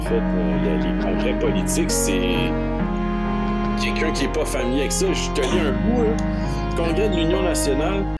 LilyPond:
<<
  \new Staff \with { instrumentName = "String section" } { \time 3/4 \key aes \mixolydian \tempo 4 = 66 << { <aes' bes'>2.~ | <aes' bes'>2. | <aes' f''>2. | } \\ { bes2. | c'2.~ | c'2. | } >> }
  \new Staff \with { instrumentName = "Violin" } { \time 3/4 \key aes \mixolydian ees'2 des'8 ees'8 | f'2 aes'8 f'8 | ees'8 ees'8 f'8 ees'4. | }
  \new Staff \with { instrumentName = "Cello" } { \clef bass \time 3/4 \key aes \mixolydian ges4 aes8 ges8 bes4 | aes4. ees8 f4 | ges4 aes8 r4. | }
  \new Staff \with { instrumentName = "Grand piano" } { \clef bass \time 3/4 \key aes \mixolydian ges,8 des8 c8 des8 bes'8 des8 | f,8 c8 bes,8 c8 c''8 c8 | aes,8 ees8 des8 ees8 c''8 ees8 | }
  \new Staff \with { instrumentName = "Sub bass" } { \clef bass \time 3/4 \key aes \mixolydian ges,,2. | f,,2. | aes,,2. | }
>>